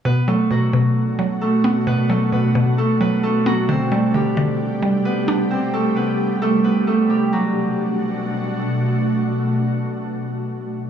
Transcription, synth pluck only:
X:1
M:4/4
L:1/8
Q:1/4=132
K:Bphr
V:1 name="Synth pluck" clef=bass
B,, F, B,, B,,2 F,2 B, | B,, F, B,, B,,2 F,2 B, | D, G, D, D,2 G,2 D- | D4 z4 |
z8 | z8 |]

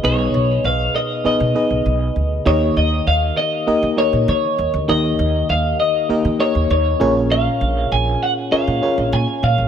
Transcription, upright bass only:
X:1
M:4/4
L:1/16
Q:1/4=99
K:Ebm
V:1 name="Upright bass" clef=bass
C,,2 C,,2 C,,2 z3 C, z C,, C,,2 =D,,2 | E,,2 E,,2 E,,2 z3 E, z B,, E, z E,, =D,, | E,,2 E,,2 E,,2 z3 E, z E,, E,,2 B,,,2- | B,,,2 B,,,2 B,,,2 z3 B,, z B,,, B,, z B,, =A,,, |]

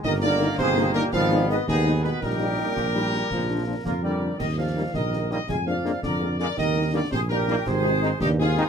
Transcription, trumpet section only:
X:1
M:6/8
L:1/8
Q:3/8=110
K:Eb
V:1 name="Trumpet section"
e d2 c2 B | f2 e A2 _c | B6- | B3 B d2 |
e f2 e2 e | a f2 d2 d | e2 d c B2 | c3 G A2 |]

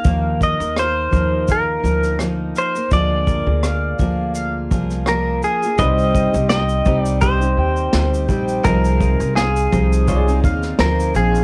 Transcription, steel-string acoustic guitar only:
X:1
M:4/4
L:1/16
Q:"Swing 16ths" 1/4=84
K:Cm
V:1 name="Steel-string acoustic guitar"
[E,F,B,EB]3 [B,EB]3 [F,B,EB]4 [F,B,EB]2 [F,B,EB]3 [B,EB] | [D,F,B,FA]3 [B,FA]3 [F,B,FA]4 [F,B,FA]2 [F,B,FA]3 [B,FA] | [C,G,CEG]3 [CEG]3 [G,CEG]3 [CEG]3 [G,CEG]2 [G,CEG]2 | [C,F,CEA]3 [CEA]3 [F,CEA]3 [CEA]3 [F,CEA]2 [F,CEA]2 |]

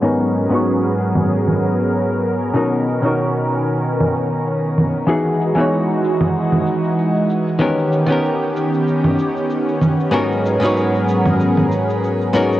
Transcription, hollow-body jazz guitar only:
X:1
M:4/4
L:1/16
Q:"Swing 16ths" 1/4=95
K:G#m
V:1 name="Hollow-body jazz guitar"
[G,,B,CDFA]3 [G,,B,CDFc]12- [G,,B,CDFc] | [B,,CDFA]3 [B,,CDFA]12- [B,,CDFA] | [E,B,DFG]3 [E,B,DFc]12- [E,B,DFc] | [D,B,C=GA]3 [D,B,CGA]12- [D,B,CGA] |
[G,,B,CDFA]3 [G,,B,CDFc]8- [G,,B,CDFc]3 [G,,B,CDFA]2 |]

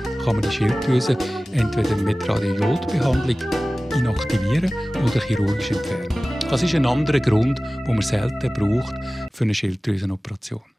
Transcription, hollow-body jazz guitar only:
X:1
M:4/4
L:1/8
Q:"Swing" 1/4=155
K:Cmix
V:1 name="Hollow-body jazz guitar"
z3 [G,B,_D]3 z2 | z4 z [G,=B,FA]3 | z2 [E,=B,DG]2 z4 | z [F,CD] z6 |
[B,DE]8- | [B,DE]8 |]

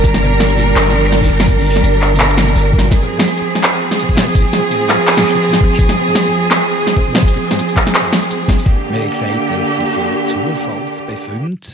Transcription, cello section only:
X:1
M:4/4
L:1/8
Q:"Swing 16ths" 1/4=167
K:Gphr
V:1 name="Cello section"
[G,DB]8- | [G,DB]8 | [F,CA]8- | [F,CA]8- |
[F,CA]8- | [F,CA]8 | [D,B,G]8- | [D,B,G]8 |]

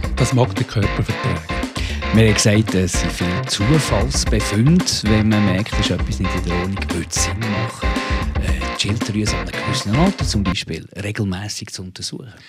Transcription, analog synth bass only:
X:1
M:4/4
L:1/16
Q:1/4=114
K:Cdor
V:1 name="Analog synth bass" clef=bass
C,,2 z G,, z G,,, G,,,2 C, C, z C,, z F,, D,, _D,, | C,,2 z G,, z G,,, G,,,2 C, C, z C,, z F,, C,, =B,,, | B,,,2 z D,, z F,, F,,2 B,, B,, z B,,, z C,, C,, =B,,, | B,,,2 z D,, z F,, F,,2 B,, B,, z B,,, z C,, D,, _D,, |
C,,2 z G,, z G,,, G,,,2 C, C, z C,, z F,, D,, _D,, |]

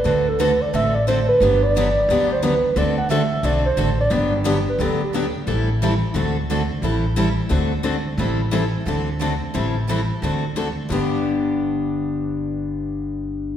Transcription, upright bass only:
X:1
M:4/4
L:1/8
Q:"Swing" 1/4=177
K:G
V:1 name="Upright bass" clef=bass
D,,4 A,,,4 | G,,,4 D,,4 | D,,4 B,,,2 A,,,2 | G,,,4 D,,4 |
A,,,4 D,,4 | A,,,4 D,,4 | A,,,4 D,,4 | A,,,4 D,,4 |
G,,,8- | G,,,8 |]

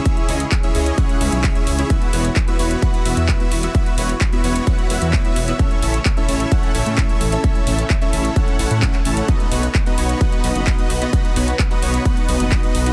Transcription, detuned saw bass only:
X:1
M:4/4
L:1/16
Q:1/4=130
K:E
V:1 name="Detuned saw bass" clef=bass
z2 C,, z3 C,, z3 C,, B,,, z2 C,, z | z2 E,,, z3 E,,, z3 E,,, E,, z2 E,,, z | z2 E,,, z3 E,,, z3 E,,, E,, z2 E,,, z | z2 A,,, z3 A,,, z3 A,,, A,, z2 A,,, z |
z2 A,,, z3 A,,, z3 A,,, A,, z2 A,,, z | z2 B,,, z3 B,,, z3 B,,, F,,, z2 B,,, z | z2 B,,, z3 B,,, z3 B,,, F,,, z2 B,,, z |]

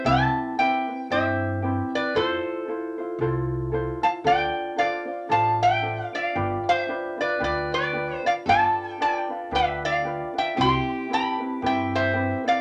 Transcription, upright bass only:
X:1
M:4/4
L:1/8
Q:"Swing" 1/4=114
K:C
V:1 name="Upright bass" clef=bass
C,, z3 G,,4 | F,, z3 C,,4 | D,, z3 A,,,4 | G,,, z3 D,,4 |
G,,, z3 D,,4 | C,, z3 G,,4 |]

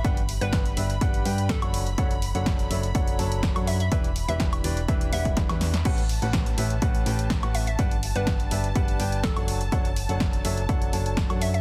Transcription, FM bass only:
X:1
M:4/4
L:1/16
Q:1/4=124
K:D
V:1 name="FM bass" clef=bass
G,,,3 G,,,3 G,,,2 G,,,2 G,,3 F,,,3 | F,,,3 F,,,3 F,,,2 F,,,2 F,,,3 F,,3 | E,,,3 E,,,3 E,,,2 E,,,2 E,,,3 E,,3 | A,,,3 A,,,3 A,,,2 A,,,2 A,,,3 A,,,3 |
G,,,3 G,,,3 G,,,2 G,,,2 G,,,3 F,,,3 | F,,,3 F,,,3 F,,,2 F,,,2 F,,,3 F,,3 |]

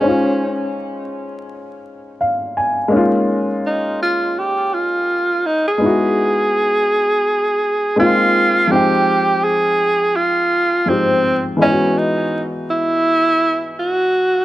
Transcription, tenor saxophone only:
X:1
M:4/4
L:1/16
Q:"Swing 16ths" 1/4=83
K:Fm
V:1 name="Tenor saxophone"
D4 z12 | z4 E2 F2 G2 F4 E A- | A12 F4 | G4 A4 F4 C4 |
D2 ^D3 z =E6 _G4 |]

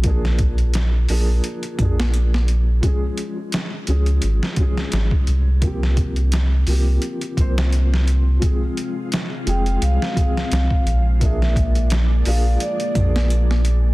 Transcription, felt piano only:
X:1
M:4/4
L:1/16
Q:"Swing 16ths" 1/4=86
K:Bbdor
V:1 name="Felt piano"
[F,B,=DA]6 [F,B,DA]4 [F,B,DA]6 | [F,A,DA]6 [F,A,DA]4 [F,A,DA]6 | [F,B,CG]6 [F,B,CG]4 [F,B,Cc] [CF] z4 | [F,A,CA]6 [F,A,CA]4 [F,A,CA]6 |
[F,B,=DA]6 [F,B,DA]4 [F,B,DA]6 |]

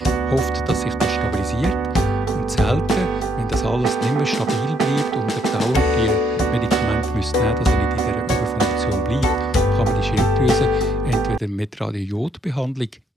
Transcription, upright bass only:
X:1
M:6/8
L:1/8
Q:3/8=63
K:D
V:1 name="Upright bass" clef=bass
D,,2 D,,4 | G,,,2 G,,,4 | z6 | D,,2 D,,4 |
D,,2 D,,4 | G,,,2 G,,,4 |]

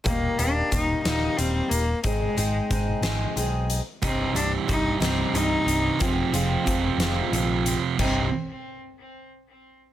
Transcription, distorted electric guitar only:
X:1
M:6/8
L:1/8
Q:3/8=61
K:Cm
V:1 name="Distorted electric guitar" clef=bass
z6 | z6 | [C,,G,,C,] [C,,G,,C,] [C,,G,,C,] [C,,G,,C,] [C,,G,,C,] [C,,G,,C,] | [F,,C,F,] [F,,C,F,] [F,,C,F,] [F,,C,F,] [F,,C,F,] [F,,C,F,] |
[C,,G,,C,] z4 z |]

